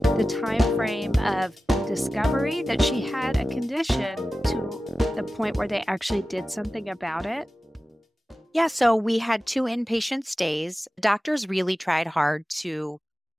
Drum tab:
HH |xxxx--xxxxxx-xxx|xxxx-xxxxxxx-xxx|x-xx-xxxxxxx--xx|xxxx-xxxxxxx-xxx|
CP |----x-------x---|----x-------x---|----x-------x---|----x-------x---|
SD |----o-------o---|----o-------o---|----o-------o---|----o-------o---|
BD |o---o---o---o---|o---o---o---o---|o---o---o---o---|o---o---o---o---|

HH |x-xx--xxx-xx--xx|
CP |----x-------x---|
SD |----o-------o---|
BD |o---o---o---o---|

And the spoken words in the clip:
the time frame of discovery that she had a condition to the point where they actually did something about it? Yeah, so we had two inpatient stays. Doctors really tried hard to